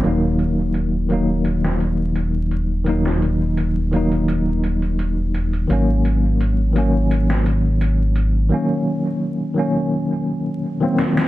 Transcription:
<<
  \new Staff \with { instrumentName = "Tine electric piano" } { \clef bass \time 4/4 \key ees \minor \tempo 4 = 85 <ees ges bes ees'>4. <ees ges bes ees'>2~ <ees ges bes ees'>8 | <ees ges bes ees'>4. <ees ges bes ees'>2~ <ees ges bes ees'>8 | <ees ges bes des'>4. <ees ges bes des'>2~ <ees ges bes des'>8 | <ees ges bes des'>4. <ees ges bes des'>4.~ <ees ges bes des'>16 <ees ges bes c'>8. | }
  \new Staff \with { instrumentName = "Detuned saw bass" } { \clef bass \time 4/4 \key ees \minor ees,,1~ | ees,,1 | aes,,1 | r1 | }
  \new DrumStaff \with { instrumentName = "Drums" } \drummode { \time 4/4 hh8 hh8 hh8 hh8 hh16 sn16 hh8 hh8 hh8 | hh16 sn16 hh8 hh8 hh16 hh16 hh8 hh16 hh16 hh8 hh16 hh16 | hh8 hh8 hh8 hh8 hh16 sn16 hh8 hh8 hh8 | r4 r4 r4 r8 sn16 sn16 | }
>>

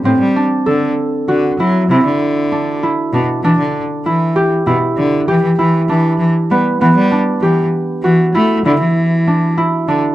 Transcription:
<<
  \new Staff \with { instrumentName = "Harp" } { \time 11/8 \key e \minor \tempo 4 = 98 c'8 d'8 a'4 fis'8 e'8 e'4 d'8 e'8 d'8 | d'4 e'8 g'8 e'4 g'8 e'8 d'4 b8 | b8 d'8 g'4 fis'8 e'8 e'4 d'8 e'8 d'8 | }
  \new Staff \with { instrumentName = "Cello" } { \clef bass \time 11/8 \key e \minor a,16 g8 r16 d8 r8 d8 fis8 c16 d4.~ d16 b,16 r16 | e16 d8 r16 e4 b,16 r16 d8 e16 e16 e8 e8 e16 r16 g16 r16 | e16 g8 r16 e8 r8 e8 a8 d16 e4.~ e16 d16 r16 | }
>>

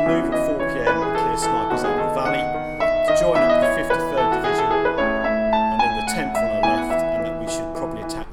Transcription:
<<
  \new Staff \with { instrumentName = "Grand piano" } { \time 3/4 \key e \major \tempo 4 = 109 << { e''8 dis''8 cis''8 b'16 gis'16 a'8 a'8 | fis'16 gis'16 a'8 fis''4 e''8 dis''8 | e''16 dis''16 cis''8 b'8 a'16 fis'16 gis'16 a'16 gis'16 b'16 | cis''8 e''8 a''8 gis''8 fis''8 e''8 |
gis''16 fis''16 e''2 r8 | } \\ { <cis' fis'>2. | b2. | <b e'>2. | <a e'>2. |
<b e'>2. | } >> }
  \new Staff \with { instrumentName = "Grand piano" } { \clef bass \time 3/4 \key e \major <e, e>8 e8 e8 e8 e8 e8 | <dis, dis>8 dis8 dis8 dis8 dis8 dis8 | <e, e>8 e8 e8 e8 e8 e8 | <a,, a,>8 a,8 a,8 a,8 a,8 a,8 |
<e, e>8 e8 e8 e8 e8 e8 | }
>>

